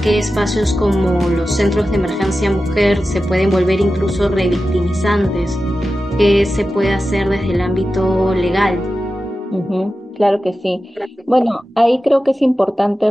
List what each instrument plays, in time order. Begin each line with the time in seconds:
Already playing: tine electric piano A#3 B3 D#4 F#4 G#4, analog synth pad F#5 A#5 B5
0.06 fingered electric bass G#1, shaker
0.20 shaker
0.34 high conga, shaker
0.49 shaker
0.61 fingered electric bass C#2, tine electric piano G#3 B3, analog synth pad B4 F5 C#6, kick, shaker
0.65 tine electric piano D#4 F4
0.78 low conga
0.92 shaker
1.07 high conga, shaker
1.21 snare, shaker
1.36 shaker
1.48 fingered electric bass C#2, tine electric piano G#3 B3 D#4 F4, low conga, shaker
1.65 shaker
1.78 kick, high conga, shaker
1.94 low conga, shaker
2.04 tine electric piano G#3 B3, shaker
2.08 tine electric piano D#4 G#4
2.22 fingered electric bass C#2, snare, shaker
2.37 shaker
2.52 shaker
2.66 high conga, shaker
2.80 fingered electric bass G#1, shaker
2.90 fingered electric bass D#2, tine electric piano F#3 A#3, analog synth pad F#3 D#5, kick, shaker
2.95 tine electric piano C#4 F4
3.09 low conga
3.23 shaker
3.38 high conga, shaker
3.52 snare, shaker
3.67 shaker
3.79 fingered electric bass D#2, tine electric piano F#3 A#3 C#4 F4, low conga, shaker
3.96 shaker
4.09 kick, high conga, shaker
4.23 low conga, shaker
4.35 fingered electric bass A#1, tine electric piano F#3 A#3, shaker
4.39 tine electric piano C#4 F#4
4.53 snare, shaker
4.67 fingered electric bass D#2, shaker
4.82 shaker
4.96 high conga, shaker
5.11 shaker
5.22 fingered electric bass B1, tine electric piano F#3 A#3, analog synth pad A#4, kick, shaker
5.26 tine electric piano C#4 D#4
5.40 low conga
5.54 shaker
5.68 high conga, shaker
5.83 snare, shaker
5.97 shaker
6.10 fingered electric bass B1, tine electric piano F#3 A#3 C#4 D#4, low conga, shaker
6.26 shaker
6.40 kick, high conga, shaker
6.54 low conga, shaker
6.66 tine electric piano F#3 A#3, shaker
6.70 tine electric piano C#4 F#4
6.83 fingered electric bass B1, snare, shaker
6.98 shaker
7.12 shaker
7.26 high conga, shaker
7.41 fingered electric bass F#1, shaker
7.51 tine electric piano A#3 B3
7.55 fingered electric bass G#1, analog synth pad G#3 F#4 A#4, tine electric piano D#4, kick
7.60 tine electric piano F#4